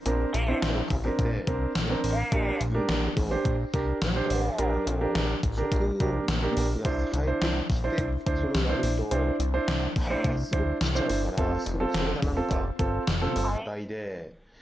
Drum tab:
HH |xxxoxxxo|xxxoxxxo|xxxxxxxo|xxxoxxxo|
SD |--o---o-|--o---o-|--o---o-|--o---o-|
BD |---ooo--|o--ooo--|---ooo--|o--ooo--|

HH |xxxoxxxo|xxxoxxxo|
SD |--o---o-|--o---o-|
BD |---ooo--|o--ooo--|